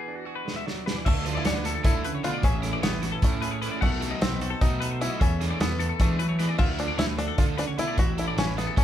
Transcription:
Already playing: clean electric guitar E3 B3 F#4 G#4, five-string banjo B4
0.08 clean electric guitar D4
0.16 clean electric guitar F#4
0.25 clean electric guitar F#4 G#4
0.36 clean electric guitar B4
0.45 clean electric guitar G#3, snare
0.56 clean electric guitar E5
0.66 clean electric guitar F#3 D5, snare
0.86 clean electric guitar E3 B4, snare
0.96 clean electric guitar D5
1.05 picked electric bass D2, clean electric guitar D3 A4 E5, five-string banjo A3, muted overdriven electric guitar stroke, kick, crash
1.25 overdriven electric guitar D3 A3 D4 F4, clean electric guitar F3, closed hi-hat
1.35 five-string banjo E4, clean electric guitar D5
1.45 picked electric bass D2, clean electric guitar C#4 C#5, five-string banjo D4, muted overdriven electric guitar stroke, snare, closed hi-hat
1.55 clean electric guitar E4 B4
1.64 clean electric guitar A4, muted overdriven electric guitar stroke, snare, closed hi-hat
1.75 clean electric guitar A4
1.84 overdriven electric guitar D3 A3 D4 F4, picked electric bass D3, clean electric guitar D3, five-string banjo E4, kick, closed hi-hat
2.04 clean electric guitar C#3 B4, muted overdriven electric guitar stroke, closed hi-hat
2.15 clean electric guitar C#5
2.23 clean electric guitar B2 B4, overdriven electric guitar D3 A3 D4 F4, five-string banjo F4, closed hi-hat
2.34 clean electric guitar D5
2.43 picked electric bass A1, clean electric guitar A2 G#4 E5, five-string banjo C#4, muted overdriven electric guitar stroke, kick, closed hi-hat
2.62 clean electric guitar E3, overdriven electric guitar E3 A3 C#4 E4, snare, closed hi-hat
2.73 clean electric guitar D5
2.83 picked electric bass A1, five-string banjo B3, clean electric guitar E4 C#5, muted overdriven electric guitar stroke, snare, closed hi-hat
2.93 clean electric guitar B4
3.02 clean electric guitar F#4 A4, muted overdriven electric guitar stroke, snare, closed hi-hat
3.12 clean electric guitar G#4 A4
3.22 picked electric bass A2, overdriven electric guitar E3 A3 C#4 E4, five-string banjo A3, clean electric guitar C#4, kick, closed hi-hat
3.42 clean electric guitar G#4 B4, muted overdriven electric guitar stroke, closed hi-hat
3.51 clean electric guitar C#5
3.62 overdriven electric guitar E3 A3 C#4 E4, clean electric guitar C#4 B4, closed hi-hat
3.71 clean electric guitar D5
3.81 picked electric bass B1, clean electric guitar B2 A4 F#5, five-string banjo A3, muted overdriven electric guitar stroke, kick, crash
4.01 clean electric guitar F#3, overdriven electric guitar F#3 A3 D#4 F#4, snare, closed hi-hat
4.11 clean electric guitar D#5
4.21 picked electric bass B1, five-string banjo C4, clean electric guitar D#4 C5, muted overdriven electric guitar stroke, snare, closed hi-hat
4.31 clean electric guitar B4
4.40 clean electric guitar F#4 A4, muted overdriven electric guitar stroke, closed hi-hat
4.50 clean electric guitar A4
4.61 picked electric bass B2, overdriven electric guitar F#3 A3 D#4 F#4, clean electric guitar A3, five-string banjo D#4, kick, closed hi-hat
4.80 clean electric guitar A4 B4, muted overdriven electric guitar stroke, closed hi-hat
4.90 clean electric guitar C5
5.00 overdriven electric guitar F#3 A3 D#4 F#4, clean electric guitar A3 B4, five-string banjo E4, closed hi-hat
5.10 clean electric guitar D#5
5.20 picked electric bass E2, clean electric guitar E3 A4 E5, five-string banjo C#4, muted overdriven electric guitar stroke, kick, closed hi-hat
5.40 overdriven electric guitar E3 B3 D4 G#4, clean electric guitar A3, snare, closed hi-hat
5.50 clean electric guitar D5
5.60 picked electric bass E2, five-string banjo B3, clean electric guitar A4 C#5, muted overdriven electric guitar stroke, snare, closed hi-hat
5.70 clean electric guitar B4
5.80 clean electric guitar A4, muted overdriven electric guitar stroke, closed hi-hat
5.89 clean electric guitar A4
5.99 picked electric bass E3, overdriven electric guitar E3 B3 D4 G#4, clean electric guitar G#3, five-string banjo A3, kick, closed hi-hat
6.19 clean electric guitar F#3 B4, muted overdriven electric guitar stroke, closed hi-hat
6.29 clean electric guitar C#5
6.39 overdriven electric guitar E3 B3 D4 G#4, clean electric guitar E3 B4, snare, closed hi-hat
6.49 clean electric guitar D5
6.59 picked electric bass D2, clean electric guitar D3 F3 A3 E4 E5, five-string banjo F4, muted overdriven electric guitar stroke, kick, crash
6.79 clean electric guitar F3, overdriven electric guitar A3 D4 F4 A4, five-string banjo D4, closed hi-hat
6.88 clean electric guitar D5
6.98 picked electric bass D2, clean electric guitar A3 C#5, five-string banjo E4, muted overdriven electric guitar stroke, snare, closed hi-hat
7.08 clean electric guitar B4
7.18 five-string banjo D4, clean electric guitar A4, muted overdriven electric guitar stroke, closed hi-hat
7.28 clean electric guitar A4
7.38 clean electric guitar D3, picked electric bass D3, overdriven electric guitar A3 D4 F4 A4, five-string banjo F4, kick, snare, closed hi-hat
7.58 clean electric guitar C#3 B4, five-string banjo D4, muted overdriven electric guitar stroke, snare, closed hi-hat
7.68 clean electric guitar C#5
7.78 clean electric guitar B2 B4, overdriven electric guitar A3 D4 F4 A4, five-string banjo E4, closed hi-hat
7.88 clean electric guitar D5
7.98 picked electric bass A1, clean electric guitar A2 E4 E5, five-string banjo F#4, muted overdriven electric guitar stroke, kick, closed hi-hat
8.17 clean electric guitar E3, overdriven electric guitar A3 C#4 E4 A4, five-string banjo E4, closed hi-hat
8.28 clean electric guitar D5
8.37 picked electric bass A1, five-string banjo C#4, clean electric guitar E4 C#5, muted overdriven electric guitar stroke, snare, closed hi-hat
8.47 clean electric guitar B4
8.57 five-string banjo B3, clean electric guitar G#4 A4, muted overdriven electric guitar stroke, snare, closed hi-hat
8.67 clean electric guitar A4
8.77 clean electric guitar F#2, picked electric bass A2, overdriven electric guitar A3 C#4 E4 A4, five-string banjo C#4, kick, closed hi-hat

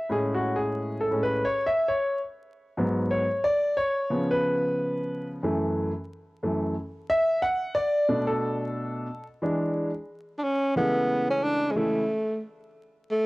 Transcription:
0.09 grand piano A2 G#3 C#4 G#4
0.34 grand piano F#4
0.56 grand piano G#4
1.01 grand piano A4
1.11 grand piano A2 G#3 C#4
1.23 grand piano B4
1.45 grand piano C#5
1.66 grand piano E5
1.88 grand piano C#5
2.77 grand piano G#2 F#3 B3
3.11 grand piano C#5
3.44 grand piano D5
3.77 grand piano C#5
4.10 grand piano C#3 F3 B3
4.31 grand piano B4
5.43 grand piano F#2 E3 A3
6.43 grand piano F#2 E3 A3
7.09 grand piano E5
7.42 grand piano F#5
7.75 grand piano D5
8.09 grand piano B2 A3 D4
8.27 grand piano A4
9.42 grand piano E3 G#3 D4
10.38 tenor saxophone D4
10.44 tenor saxophone C#4
10.76 grand piano C#3 E3 G#3 A3 E4, tenor saxophone B3
11.30 tenor saxophone C#4
11.43 tenor saxophone D4
11.71 tenor saxophone G#3
11.76 grand piano C#3 E3 G#3 A3 E4, tenor saxophone A3
13.11 tenor saxophone A3

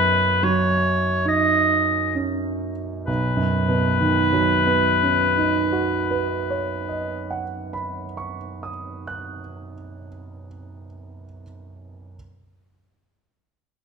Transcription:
Already playing: grand piano F#2 C#4 D#4, oboe B4
0.43 grand piano F#3, oboe C#5
1.25 grand piano D#4, oboe D#5
2.15 grand piano C#4
3.06 grand piano B1, oboe B4
3.37 grand piano F#2
3.68 grand piano B2
4.00 grand piano D#3
4.32 grand piano F#3
4.67 grand piano B3
5.03 grand piano C#4
5.38 grand piano D#4
5.72 grand piano F#4
6.11 grand piano B4
6.50 grand piano C#5
6.89 grand piano D#5
7.31 grand piano F#5
7.73 grand piano B5
8.17 grand piano C#6
8.63 grand piano D#6
9.07 grand piano F#6

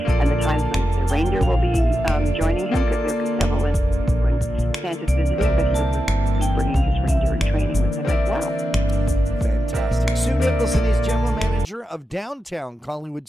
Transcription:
0.05 fretless electric bass A#1, analog synth pad D3 A#3 F4 A4, grand piano A#3 F4 A4, kick, shaker
0.10 vibraphone D5, grand piano D5
0.26 shaker
0.42 vibraphone A5, shaker
0.59 shaker
0.74 fretless electric bass F1, finger snap, shaker
0.92 shaker
1.08 vibraphone G5, shaker
1.26 shaker
1.41 fretless electric bass A#1, vibraphone F5, kick, shaker
1.74 vibraphone E5, kick, shaker
1.92 shaker
2.07 fretless electric bass F1, vibraphone D5, finger snap, shaker
2.26 shaker
2.41 fretless electric bass F1, shaker
2.59 shaker
2.71 grand piano A#3 F4 A4, kick, shaker
2.77 vibraphone D5, grand piano D5
2.92 shaker
3.08 shaker
3.26 shaker
3.40 fretless electric bass F1, finger snap, shaker
3.59 shaker
3.74 kick, shaker
3.92 shaker
4.08 fretless electric bass A#1, kick, shaker
4.41 kick, shaker
4.58 fretless electric bass A#1, shaker
4.74 finger snap, shaker
4.93 shaker
5.07 fretless electric bass C2, analog synth pad D3 E3 A#3 C4, vibraphone D5, shaker
5.26 shaker
5.38 fretless electric bass C2, grand piano C4 A#4 D5, vibraphone D5, kick, shaker
5.44 grand piano E5
5.59 shaker
5.74 vibraphone A5, shaker
5.93 shaker
6.08 fretless electric bass G1, finger snap, shaker
6.26 shaker
6.35 vibraphone A5
6.41 vibraphone G5, shaker
6.59 shaker
6.74 fretless electric bass C2, vibraphone F5, kick, shaker
7.08 vibraphone E5, kick, shaker
7.26 shaker
7.41 fretless electric bass G1, vibraphone D5, finger snap, shaker
7.59 shaker
7.74 fretless electric bass G1, analog synth pad D4, shaker
7.93 shaker
8.05 grand piano C4 A#4 D5, vibraphone D5, kick, shaker
8.11 grand piano E5
8.26 shaker
8.42 shaker
8.59 shaker
8.74 fretless electric bass G1, finger snap, shaker
8.92 shaker
9.08 kick, shaker
9.26 shaker
9.41 kick, shaker
9.73 grand piano C4 A#4 D5 E5, kick, shaker
9.91 fretless electric bass A#1, shaker
10.08 finger snap, shaker
10.26 shaker
10.40 fretless electric bass E2, grand piano C4 A#4 D5 E5, vibraphone D5, shaker
10.58 fretless electric bass C2, shaker
10.71 fretless electric bass A#1, grand piano A#3 F4 A4, analog synth pad F4 A4, vibraphone D5, kick
10.76 grand piano D5, shaker
10.93 shaker
11.07 vibraphone A5, shaker
11.26 shaker
11.41 fretless electric bass F1, finger snap, shaker
11.60 shaker

